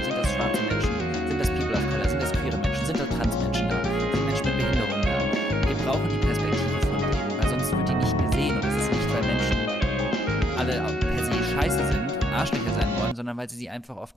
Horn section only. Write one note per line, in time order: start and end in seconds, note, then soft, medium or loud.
0.24 0.48 G#3 medium
0.24 0.48 F4 loud
0.24 0.48 C5 loud
1.43 1.56 A#3 medium
1.43 1.56 F#4 medium
1.43 1.57 C#5 medium
1.59 1.70 A#3 medium
1.59 1.71 F#4 medium
1.59 1.70 D#5 medium
1.74 1.87 A#3 medium
1.74 1.87 F#4 medium
1.74 1.87 C#5 medium
1.90 2.01 A#3 medium
1.90 2.01 F#4 medium
1.90 2.01 C#5 medium
2.20 2.31 F#3 medium
2.20 2.31 D#4 loud
2.20 2.31 A#4 loud
2.34 2.47 A#3 medium
2.34 2.47 F#4 medium
2.34 2.47 C#5 medium
2.63 2.88 A#3 loud
2.63 2.88 F#4 medium
2.63 2.87 C#5 loud
3.84 3.96 G#3 medium
3.84 3.97 F4 medium
3.84 3.96 C#5 medium
4.00 4.11 D#4 medium
4.00 4.11 C5 medium
4.00 4.11 D#5 medium
4.14 4.27 G#3 medium
4.14 4.27 F4 medium
4.14 4.27 C#5 medium
4.31 4.42 G#3 medium
4.31 4.42 F4 medium
4.31 4.41 C#5 medium
4.60 4.71 F3 medium
4.60 4.71 C#4 loud
4.60 4.71 A#4 loud
4.75 4.87 G#3 medium
4.75 4.87 F4 medium
4.75 4.87 C#5 medium
5.05 5.28 G#3 medium
5.05 5.28 F4 loud
5.05 5.28 C#5 loud
6.24 6.37 G#3 medium
6.24 6.36 F#4 medium
6.24 6.37 C#5 medium
6.39 6.51 G#3 medium
6.39 6.51 F#4 medium
6.39 6.50 D#5 medium
6.54 6.67 G#3 medium
6.54 6.67 F#4 medium
6.54 6.67 C#5 medium
6.71 6.81 G#3 medium
6.71 6.81 F#4 medium
6.71 6.82 C#5 medium
7.00 7.11 G#3 medium
7.00 7.11 F#4 loud
7.00 7.11 D#5 loud
7.13 7.26 F4 medium
7.13 7.26 C#5 medium
7.13 7.26 F5 medium
7.43 7.68 G#3 medium
7.43 7.67 F#4 medium
7.43 7.67 D#5 loud
8.62 8.75 G#3 medium
8.62 8.76 F4 medium
8.62 8.75 C#5 medium
8.79 8.90 D#4 medium
8.79 8.90 C5 medium
8.79 8.90 D#5 medium
8.92 9.05 G#3 medium
8.92 9.05 F4 medium
8.92 9.05 C#5 medium
9.09 9.20 G#3 medium
9.09 9.20 F4 medium
9.09 9.20 C#5 medium
9.38 9.50 A#3 loud
9.38 9.50 F#4 loud
9.38 9.49 A#4 loud
9.51 9.65 G#3 medium
9.51 9.65 F4 medium
9.51 9.65 C5 medium
9.81 10.05 G#3 medium
9.81 10.05 F4 medium
9.81 10.05 C5 loud
11.00 11.14 A#3 medium
11.00 11.13 F#4 medium
11.00 11.14 C#5 medium
11.17 11.28 A#3 medium
11.17 11.28 F#4 medium
11.17 11.28 D#5 medium
11.30 11.44 A#3 medium
11.30 11.44 F#4 medium
11.30 11.44 C#5 medium
11.47 11.59 A#3 medium
11.47 11.59 F#4 medium
11.47 11.58 C#5 medium
11.77 11.89 F#3 loud
11.77 11.89 D#4 loud
11.77 11.89 A#4 loud
11.91 12.05 A#3 medium
11.91 12.04 F#4 medium
11.91 12.04 C#5 medium
12.21 12.45 A#3 loud
12.21 12.45 F#4 medium
12.21 12.45 C#5 loud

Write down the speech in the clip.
Sind das schwarze Menschen? Sind das People of Color? Sind das queere Menschen? Sind da Transmenschen da? Sind Menschen mit Behinderung da? Wir brauchen die Perspektive von denen, weil sonst wird die nicht gesehen. Und das ist nicht, weil Menschen alle per se scheiße sind und Arschlöcher sein wollen, sondern weil sie sie einfach oft